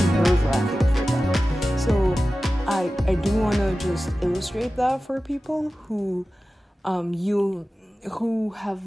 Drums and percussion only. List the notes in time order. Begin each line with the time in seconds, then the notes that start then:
0.14 tambourine
0.26 kick, clap, tambourine
0.41 tambourine
0.53 open hi-hat, tambourine
0.68 tambourine
0.80 kick, tambourine
0.95 clap, tambourine
1.08 open hi-hat, tambourine, low conga
1.24 tambourine
1.35 kick, clap, tambourine
1.50 tambourine, high conga
1.62 open hi-hat, tambourine
1.77 tambourine
1.89 kick, tambourine
2.05 tambourine, high conga
2.17 kick, open hi-hat, tambourine
2.31 tambourine
2.44 kick, clap, tambourine
2.60 tambourine
2.71 open hi-hat, tambourine
2.86 tambourine
2.99 kick, tambourine
3.13 tambourine
3.26 kick, open hi-hat, tambourine, low conga
3.41 tambourine
3.53 kick, clap, tambourine
3.68 tambourine, high conga
3.80 open hi-hat, tambourine
3.95 tambourine
4.08 kick, tambourine
4.23 tambourine, high conga
4.35 open hi-hat, tambourine
4.50 tambourine
4.62 kick, clap, tambourine
4.77 tambourine
4.89 open hi-hat, tambourine
5.04 tambourine
5.17 kick, tambourine
5.32 clap, tambourine
5.44 open hi-hat, tambourine, low conga
5.59 tambourine
5.71 kick, clap, tambourine
5.87 tambourine, high conga
5.98 open hi-hat, tambourine
6.14 tambourine
6.26 kick, tambourine
6.41 tambourine, high conga
6.53 kick, open hi-hat, tambourine
6.68 tambourine
6.80 kick, clap
6.95 tambourine
7.07 open hi-hat, tambourine
7.23 tambourine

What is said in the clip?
of nerve-wracking for them so i i do want to just illustrate that for people who um you who have